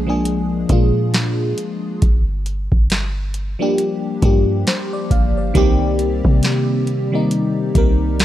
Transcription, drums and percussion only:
0.25 closed hi-hat medium
0.69 kick medium
0.69 closed hi-hat medium
1.14 snare loud
1.14 closed hi-hat medium
1.58 closed hi-hat medium
2.02 kick loud
2.02 closed hi-hat medium
2.46 closed hi-hat medium
2.72 kick loud
2.90 snare loud
2.90 closed hi-hat medium
3.34 closed hi-hat medium
3.78 closed hi-hat medium
4.22 kick loud
4.22 closed hi-hat medium
4.67 snare loud
4.67 closed hi-hat medium
5.11 kick medium
5.11 closed hi-hat medium
5.55 kick loud
5.55 closed hi-hat medium
5.99 closed hi-hat medium
6.25 kick loud
6.43 snare loud
6.43 closed hi-hat medium
6.87 closed hi-hat medium
7.31 closed hi-hat medium
7.75 kick medium
7.75 closed hi-hat medium
8.20 snare loud
8.20 closed hi-hat medium

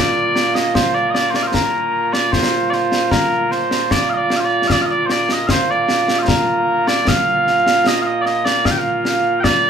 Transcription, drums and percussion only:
0.36 snare medium
0.55 snare medium
0.75 concert bass drum medium
0.75 snare loud
1.15 snare medium
1.34 snare medium
1.54 concert bass drum soft
1.54 snare medium
2.14 snare medium
2.33 concert bass drum medium
2.33 snare medium
2.72 snare soft
2.92 snare medium
3.11 concert bass drum medium
3.11 snare medium
3.51 snare soft
3.71 snare medium
3.91 concert bass drum medium
3.91 snare medium
4.30 snare medium
4.70 concert bass drum medium
4.70 snare loud
5.10 snare medium
5.29 snare medium
5.49 concert bass drum medium
5.49 snare loud
5.89 snare medium
6.08 snare medium
6.28 concert bass drum medium
6.28 snare loud
6.88 snare medium
7.07 concert bass drum medium
7.07 snare loud
7.47 snare soft
7.67 snare medium
7.87 snare loud
8.26 snare soft
8.46 snare medium
8.65 concert bass drum medium
8.65 snare medium
9.05 snare medium
9.44 concert bass drum medium
9.44 snare medium

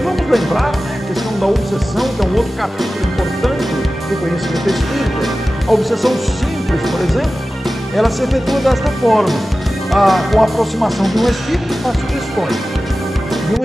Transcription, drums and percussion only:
0.19 kick medium
0.33 snare loud
0.33 open hi-hat medium
0.59 kick loud
0.73 kick medium
0.73 open hi-hat medium
1.15 snare loud
1.15 open hi-hat medium
1.56 kick loud
1.56 open hi-hat medium
1.82 kick medium
1.96 snare loud
1.96 open hi-hat medium
2.22 kick loud
2.37 kick medium
2.37 open hi-hat medium
2.78 snare loud
2.78 open hi-hat medium
3.04 kick loud
3.18 kick loud
3.18 open hi-hat medium
3.44 kick loud
3.59 snare loud
3.59 open hi-hat medium
3.85 kick loud
4.00 open hi-hat medium
4.41 snare medium
4.54 snare medium
4.67 snare medium
4.74 snare medium
4.80 kick loud
4.80 open hi-hat medium
4.80 crash medium
5.06 kick loud
5.21 snare loud
5.21 open hi-hat medium
5.47 kick loud
5.61 kick medium
5.61 open hi-hat medium
6.02 snare loud
6.02 open hi-hat medium
6.28 kick loud
6.42 kick loud
6.42 open hi-hat medium
6.69 kick loud
6.83 snare loud
6.83 open hi-hat medium
6.98 snare soft
7.09 kick loud
7.24 kick medium
7.24 open hi-hat medium
7.64 snare loud
7.64 open hi-hat medium
8.05 kick loud
8.05 open hi-hat medium
8.31 kick loud
8.46 snare loud
8.46 open hi-hat medium
8.60 snare soft
8.72 kick loud
8.86 kick medium
8.86 open hi-hat medium
9.26 snare loud
9.26 open hi-hat medium
9.52 kick loud
9.60 snare soft
9.66 kick loud
9.66 open hi-hat medium
9.92 kick loud
10.06 snare loud
10.06 open hi-hat medium
10.33 kick loud
10.47 open hi-hat medium
10.89 snare medium
11.03 snare medium
11.16 snare medium
11.22 snare medium
11.28 kick loud
11.28 crash loud
11.54 kick loud
11.69 snare loud
11.69 open hi-hat medium
11.83 snare soft
11.95 kick loud
12.08 kick medium
12.08 open hi-hat medium
12.49 snare loud
12.49 open hi-hat medium
12.76 kick medium
12.85 snare soft
12.90 kick loud
12.90 open hi-hat medium
13.16 kick loud
13.30 snare loud
13.30 open hi-hat medium

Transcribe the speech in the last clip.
vamos lembrar né, a questão da obsessão, que é um outro capítulo importante do conhecimento espírita. A obsessão simples, por exemplo, ela se efetua desta forma com a aproximação de um espírito que faz sugestões, de um